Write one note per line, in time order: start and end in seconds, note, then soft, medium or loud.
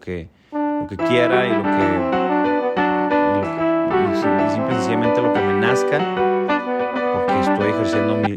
0.53 0.82 D4 medium
0.99 1.26 E3 medium
0.99 1.26 E4 medium
0.99 1.30 E4 medium
0.99 1.26 E5 medium
1.32 1.58 G3 medium
1.32 1.39 F#4 medium
1.32 1.59 G4 medium
1.32 1.59 A4 medium
1.50 1.57 E4 medium
1.64 1.77 G3 medium
1.64 1.99 D4 medium
1.64 1.77 G4 medium
1.64 1.78 A4 medium
1.80 2.07 E3 medium
1.80 2.07 E4 medium
1.80 2.07 E5 medium
1.97 2.28 C4 medium
2.12 2.39 F#3 medium
2.12 2.39 F#4 medium
2.12 2.39 F#5 medium
2.29 2.59 D4 medium
2.44 2.71 B3 medium
2.44 2.71 B4 medium
2.44 2.72 D5 medium
2.62 2.69 B3 medium
2.76 3.03 F#3 medium
2.76 3.08 D4 medium
2.76 3.03 F#4 medium
2.76 3.03 F#5 medium
3.10 3.36 B3 medium
3.10 3.40 D4 medium
3.10 3.37 B4 medium
3.10 3.37 D5 medium
3.42 3.55 E3 medium
3.42 3.56 E4 medium
3.42 3.56 E5 medium
3.57 3.84 E3 medium
3.57 3.84 E4 medium
3.57 3.89 E4 medium
3.57 3.85 E5 medium
3.90 4.17 G3 medium
3.90 4.10 F#4 medium
3.90 4.17 G4 medium
3.90 4.17 A4 medium
4.08 4.23 E4 medium
4.22 4.35 G3 medium
4.22 4.53 D4 loud
4.22 4.36 G4 medium
4.22 4.36 A4 medium
4.38 4.65 E3 medium
4.38 4.65 E4 medium
4.38 4.65 E5 medium
4.58 4.91 C4 medium
4.70 4.97 F#3 medium
4.70 4.97 F#4 medium
4.70 4.97 F#5 medium
4.90 5.21 D4 medium
5.03 5.30 B3 medium
5.03 5.30 B4 medium
5.03 5.30 D5 medium
5.21 5.39 D4 medium
5.35 5.62 G3 medium
5.35 5.62 G4 medium
5.35 6.01 G4 medium
5.35 5.62 F#5 medium
5.66 5.93 B3 medium
5.66 5.93 B4 medium
5.66 5.94 D5 medium
5.99 6.13 F#3 medium
5.99 6.13 F#4 medium
5.99 6.13 F#5 medium
6.17 6.43 G3 medium
6.17 6.47 F#4 medium
6.17 6.43 B4 medium
6.17 6.43 F#5 medium
6.48 6.75 B3 medium
6.48 6.56 D4 medium
6.48 6.75 B4 medium
6.48 6.75 D5 medium
6.67 6.89 B3 medium
6.79 6.93 B3 medium
6.79 6.93 B4 medium
6.79 6.93 D5 medium
6.93 7.22 B3 medium
6.93 7.01 C4 medium
6.93 7.23 B4 medium
6.93 7.23 D5 medium
6.99 7.30 B3 medium
7.28 7.55 G3 medium
7.28 7.45 C4 medium
7.28 7.55 G4 medium
7.28 7.55 G5 medium
7.47 7.54 D4 medium
7.60 7.87 B3 medium
7.60 8.22 E4 medium
7.60 7.87 B4 medium
7.60 7.87 D5 medium
7.92 8.19 B3 medium
7.92 8.19 B4 medium
7.92 8.19 D5 medium
8.23 8.27 G3 medium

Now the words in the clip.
que, lo que quiera y lo que, y, simple y sencillamente lo que me nazca porque estoy ejerciendo mi,